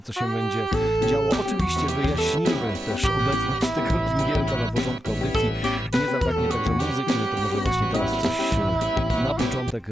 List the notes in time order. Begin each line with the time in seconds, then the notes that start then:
0.16 G4
0.71 A1 E3 B3 C#4 G4 A4, kick, closed hi-hat
0.88 muted clean electric guitar stroke
1.01 E3 B3 C#4 G4, closed hi-hat
1.17 muted clean electric guitar stroke
1.31 G4, snare, closed hi-hat
1.46 B3 C#4 G4
1.59 E2 F#4, muted clean electric guitar stroke, kick, closed hi-hat
1.75 G3 B3 C#4 E4, muted clean electric guitar stroke, snare
1.88 G4, muted clean electric guitar stroke, closed hi-hat
2.04 E2 E3 B3 C#4 G4, kick, snare
2.17 G3 B3 C#4 E4 A4, muted clean electric guitar stroke, closed hi-hat
2.45 E3 G3 B3 C#4 E4 G4, snare, closed hi-hat
2.62 muted clean electric guitar stroke
2.74 muted clean electric guitar stroke, open hi-hat
2.90 B3 C#4 G4
3.04 A1 G4, kick, closed hi-hat
3.19 G3 B3 C#4 F#5, muted clean electric guitar stroke
3.32 E3 B3 C#4 G4, closed hi-hat
3.48 muted clean electric guitar stroke
3.61 E4, snare, closed hi-hat
3.77 G3 B3 C#4 E4 G4
3.90 A1, muted clean electric guitar stroke, kick, closed hi-hat
4.06 muted clean electric guitar stroke
4.19 G3 B3 C#4 G4, muted clean electric guitar stroke, closed hi-hat
4.35 A1 E3 B3 C#4 G4, kick
4.47 G3 B3 C#4 F#4, closed hi-hat
4.76 E3 G3 B3 C#4 E4 G4, snare, closed hi-hat
4.93 muted clean electric guitar stroke
5.05 A1 G3 B3 C#4 E4, muted clean electric guitar stroke, open hi-hat
5.21 B3 C#4 G4
5.34 A1 A4, kick, closed hi-hat
5.50 muted clean electric guitar stroke
5.63 E3 B3 C#4 G4, closed hi-hat
5.79 muted clean electric guitar stroke
5.93 B4, snare, closed hi-hat
6.08 B3 C#4 G4
6.21 E2 A4, muted clean electric guitar stroke, kick, closed hi-hat
6.36 G3 B3 C#4 F#4, muted clean electric guitar stroke
6.49 F#4, muted clean electric guitar stroke, closed hi-hat
6.65 E2 E3 B3 C#4 G4, kick
6.79 G3 B3 C#4 F#4 G4, muted clean electric guitar stroke, snare, closed hi-hat
7.07 E3 G3 B3 C#4 G4 F#5, snare, closed hi-hat
7.23 muted clean electric guitar stroke
7.36 muted clean electric guitar stroke, open hi-hat
7.52 B3 C#4 G4
7.65 A1 F#4, kick, closed hi-hat
7.81 G3 B3 C#4 F#4, muted clean electric guitar stroke
7.93 E3 B3 C#4 E4 G4, closed hi-hat
8.10 muted clean electric guitar stroke, snare
8.23 snare, closed hi-hat
8.39 G3 B3 C#4 E4 G4
8.52 A1, muted clean electric guitar stroke, kick, closed hi-hat
8.68 muted clean electric guitar stroke
8.81 G3 B3 C#4 E4, muted clean electric guitar stroke, closed hi-hat
8.97 A1 E3 B3 C#4 G4, kick
9.10 G3 B3 C#4 F#4, kick, snare, closed hi-hat
9.38 E3 G3 B3 C#4 E4 G4, snare, closed hi-hat
9.55 muted clean electric guitar stroke
9.67 A1, muted clean electric guitar stroke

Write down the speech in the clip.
co się będzie działo. Oczywiście wyjaśnimy też obecność tego dżingielka na początku audycji. Nie zabraknie także muzyki, no to może właśnie teraz coś e, na początek